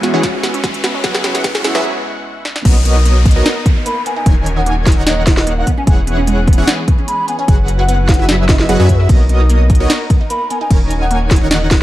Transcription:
Already playing: E1 E3 B3 C#4 E4 F#4 G#4 B4 C#5 E5 F#5 G#5 C#6, riser
0.00 G#3 B3 C#4, snare, closed hi-hat
0.05 F#4
0.14 E1 E3 C#4 E4 G#4 C#5 F#5
0.23 G#3, kick, snare, closed hi-hat
0.43 B3, snare, closed hi-hat
0.54 C#4, closed hi-hat
0.64 G#3, kick, snare, closed hi-hat
0.74 closed hi-hat
0.84 B3, snare, closed hi-hat
0.94 C#4
1.02 F#1 F#3 G#3 B3 C#4 F#4 G#4 B4 F#5 C#6, kick, snare, closed hi-hat
1.06 E4
1.15 snare
1.24 C#4, snare, closed hi-hat
1.35 E4, snare, closed hi-hat
1.44 B3, kick, snare, closed hi-hat
1.55 snare
1.62 G#3 B3 C#4 E4, snare, closed hi-hat
1.75 F#1 F#3 E4 F#4 G#4 B4 E5, snare
2.45 snare
2.56 snare
2.65 B1 A#3 B3 D#4 F#4 A#4 C#5 D#5, kick, closed hi-hat, crash, downlifter
2.85 B3, closed hi-hat
2.96 D#4
3.05 A#3, closed hi-hat
3.25 B3, kick, closed hi-hat
3.31 closed hi-hat
3.36 B1 B3 D#4 F#4 A#4 C#5 D#5
3.46 A#3, snare, closed hi-hat
3.66 B3, kick, closed hi-hat
3.76 D#4
3.86 A#3 B5, closed hi-hat
4.06 B3 G#5, closed hi-hat
4.16 D#4 G#5
4.26 D#1 D#3 A#3 C#4 D#4 F#4 A#4 C#5 G#5, kick, closed hi-hat
4.46 C#4, closed hi-hat
4.56 D#4 F#5
4.66 A#3, closed hi-hat
4.86 C#4, kick, snare, closed hi-hat
4.92 closed hi-hat
4.97 D#1 D#3 D#4 A#4 C#5 F#5
5.06 A#3 D#5, snare, closed hi-hat
5.26 C#4, kick, snare, closed hi-hat
5.37 D#4 D#5, snare
5.47 A#3, closed hi-hat
5.58 F#5
5.67 E3 B3 G#4, kick, closed hi-hat
5.77 C#4 G#5
5.87 E1 E3 G#3 E4 G#4 C#5 F#5 G#5, kick, closed hi-hat
6.07 B3, closed hi-hat
6.18 C#4
6.27 G#3, closed hi-hat
6.47 B3, kick, closed hi-hat
6.53 closed hi-hat
6.58 E1 E3 C#4 E4 G#4 C#5 F#5
6.67 G#3, snare, closed hi-hat
6.88 B3, kick, closed hi-hat
6.98 C#4
7.08 G#3 B5, closed hi-hat
7.28 B3 G#5, closed hi-hat
7.39 C#4 G#5
7.48 F#1 F#3 E4 F#4 G#4 B4 F#5, kick, closed hi-hat
7.68 C#4, closed hi-hat
7.79 E4 F#5
7.88 B3, closed hi-hat
8.09 C#4 F#5, kick, snare, closed hi-hat
8.14 closed hi-hat
8.19 F#1 F#3 E4 F#4 G#4 B4 E5
8.29 B3, snare, closed hi-hat
8.49 C#4 D#5, kick, snare, closed hi-hat
8.59 E4 D#5, snare
8.69 F#1 F#3 B3 F#4 G#4 B4 F#5, closed hi-hat
8.80 F#2 F#3 F#4 G#4 B4 E5
8.89 C#4, kick, closed hi-hat
9.00 E4
9.09 B1 A#3 B3 D#4 F#4 A#4 C#5 D#5, kick, closed hi-hat, crash
9.29 B3, closed hi-hat
9.40 D#4
9.50 A#3, closed hi-hat
9.70 B3, kick, closed hi-hat
9.75 closed hi-hat
9.80 B1 B3 D#4 F#4 A#4 C#5 D#5
9.90 A#3, snare, closed hi-hat, crash
10.10 B3, kick, closed hi-hat
10.21 D#4
10.30 A#3 B5, closed hi-hat
10.50 B3 G#5, closed hi-hat
10.61 D#4 G#5
10.71 D#1 D#3 A#3 C#4 D#4 F#4 A#4 C#5 G#5, kick, closed hi-hat, crash
10.91 C#4, closed hi-hat
11.01 D#4 F#5
11.11 A#3, closed hi-hat
11.31 C#4, kick, snare, closed hi-hat
11.36 closed hi-hat
11.41 D#1 D#3 D#4 A#4 C#5 F#5
11.51 A#3 D#5, snare, closed hi-hat, crash
11.71 C#4, kick, snare, closed hi-hat

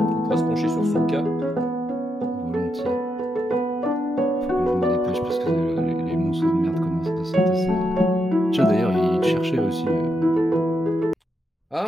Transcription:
Already playing: E3
0.00 A3 B3
0.31 E3 B3
0.63 E4
0.78 G#3
0.94 E3 B3
1.25 G#4
1.42 C#4
1.57 B3
1.89 C#4
2.21 B3
2.54 A4
2.79 C#5
2.86 B3 B4
3.19 B4
3.35 A4
3.51 B3 B4
3.83 D4 D5
4.18 B3 C#5
4.49 F#4
4.66 B4
4.82 B3 D5
5.14 B4
5.30 B4
5.46 E3 B4
5.78 B3
6.10 E3
6.42 E4
6.74 E3
7.06 A4
7.34 F#3 C#5
7.68 A3
7.96 F#3 C#5
8.31 E4
8.59 E5
8.63 F#3
8.94 F#4
9.22 E3 B4
9.58 B3
9.87 E3 B4
10.22 E4
10.36 A4
10.52 E3 B4
10.86 G#4
11.02 A4

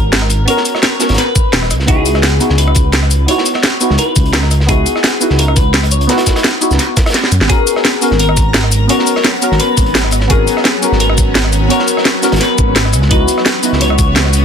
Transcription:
Already playing: G#1 B3 C#4 F#4 A#4
0.12 snare, closed hi-hat
0.22 cross-stick, snare
0.30 closed hi-hat, shaker
0.45 B3 C#4 F#4 C#5, closed hi-hat
0.50 A#4
0.57 snare
0.65 closed hi-hat, shaker
0.75 cross-stick, snare
0.82 C#5, snare, closed hi-hat
0.99 B3 C#4 F#4 A#4, snare, closed hi-hat, shaker
1.09 G#1, snare, closed hi-hat
1.14 snare, closed hi-hat
1.18 B4, snare, closed hi-hat
1.36 kick, closed hi-hat, shaker
1.52 D#1, snare, closed hi-hat
1.62 cross-stick, snare
1.70 C#2, cross-stick, closed hi-hat, shaker
1.80 snare
1.86 B3 D#4 E4 G#4, kick, closed hi-hat
1.90 F#4
2.06 closed hi-hat, shaker
2.14 cross-stick, snare
2.23 snare, closed hi-hat
2.40 B3 D#4 E4 F#4, closed hi-hat, shaker
2.50 C#2, snare
2.58 C#2 B4, closed hi-hat
2.68 cross-stick
2.75 kick, closed hi-hat, shaker
2.92 snare, closed hi-hat
3.02 cross-stick, snare
3.11 closed hi-hat, shaker
3.26 B3 D#4 E4 C#5, closed hi-hat
3.31 F#4
3.38 snare
3.46 closed hi-hat, shaker
3.54 cross-stick, snare
3.63 snare, closed hi-hat
3.80 B3 D#4 E4 F#4, closed hi-hat, shaker
3.90 C#2, snare
3.98 B4, closed hi-hat
4.16 C#2, kick, closed hi-hat, shaker
4.25 closed hi-hat
4.33 A#4, snare, closed hi-hat
4.43 cross-stick, snare
4.51 cross-stick, closed hi-hat, shaker
4.60 snare
4.66 B3 D#4 E4 G#4, kick, closed hi-hat
4.71 F#4
4.86 closed hi-hat, shaker
4.96 cross-stick, snare
5.04 snare, closed hi-hat
5.20 B3 D#4 E4 F#4, closed hi-hat, shaker
5.30 C#2, snare
5.39 C#2 A#4, closed hi-hat
5.48 cross-stick
5.56 B4, kick, closed hi-hat, shaker
5.74 snare, closed hi-hat
5.83 cross-stick, closed hi-hat
5.91 C#5, closed hi-hat, shaker
6.01 closed hi-hat
6.07 B3 D#4 E4 B4, snare, closed hi-hat
6.11 F#4
6.17 snare, closed hi-hat
6.26 kick, snare, closed hi-hat, shaker
6.36 cross-stick, snare, closed hi-hat
6.44 snare, closed hi-hat
6.60 B3 D#4 E4 F#4, closed hi-hat, shaker
6.71 C#2, snare, shaker
6.79 snare, closed hi-hat
6.97 kick, snare, closed hi-hat, shaker
7.06 cross-stick, snare, closed hi-hat
7.10 snare, closed hi-hat
7.14 snare, closed hi-hat
7.24 snare
7.32 F#2, closed hi-hat, shaker
7.41 G#1, snare
7.47 F#3 B3 C#4 F#4 G#4 A#5, kick, closed hi-hat
7.52 A#4
7.67 closed hi-hat, shaker
7.76 cross-stick, snare
7.84 snare, closed hi-hat
8.01 B3 C#4 F#4 A#4, closed hi-hat, shaker
8.11 G#1, snare
8.19 G#1 A#4, closed hi-hat
8.29 cross-stick
8.37 kick, closed hi-hat, shaker
8.54 snare, closed hi-hat
8.64 cross-stick, snare
8.72 closed hi-hat, shaker
8.87 B3 C#4 F#4 C#5, closed hi-hat
8.92 A#4
8.99 snare
9.07 closed hi-hat, shaker
9.16 cross-stick, snare
9.24 snare, closed hi-hat
9.41 B3 C#4 F#4 A#4, closed hi-hat, shaker
9.52 G#1, snare
9.60 B4, closed hi-hat
9.77 G#1, kick, closed hi-hat, shaker
9.86 closed hi-hat
9.95 snare, closed hi-hat
10.04 cross-stick, snare
10.11 cross-stick, closed hi-hat, shaker
10.20 snare
10.28 B3 C#4 F#4 G#4, kick, closed hi-hat
10.32 A#4
10.48 closed hi-hat, shaker
10.57 cross-stick, snare
10.64 snare, closed hi-hat
10.81 B3 C#4 F#4 A#4, closed hi-hat, shaker
10.92 G#1, snare
11.00 G#1 A#4, closed hi-hat
11.10 cross-stick
11.18 kick, closed hi-hat, shaker
11.35 snare, closed hi-hat
11.44 cross-stick, snare
11.52 closed hi-hat, shaker
11.68 B3 C#4 F#4 C#5, closed hi-hat
11.72 A#4
11.79 snare
11.88 closed hi-hat, shaker
11.97 cross-stick, snare
12.05 snare, closed hi-hat
12.22 B3 C#4 F#4 A#4, snare, closed hi-hat, shaker
12.32 G#1, snare, closed hi-hat
12.36 snare, closed hi-hat
12.41 B4, snare, closed hi-hat
12.58 G#1, kick, closed hi-hat, shaker
12.75 snare, closed hi-hat
12.85 cross-stick, snare
12.92 C#2 E3 B3 F#4 D#6, cross-stick, closed hi-hat, shaker
13.02 snare
13.09 B3 D#4 E4 B4, kick, closed hi-hat
13.13 F#4
13.28 closed hi-hat, shaker
13.37 cross-stick, snare
13.46 snare, closed hi-hat
13.62 B3 D#4 E4 F#4, closed hi-hat, shaker
13.73 C#2, snare
13.81 C#2 C#5, closed hi-hat
13.90 cross-stick
13.98 kick, closed hi-hat, shaker
14.16 snare, closed hi-hat
14.25 cross-stick, snare
14.33 closed hi-hat, shaker

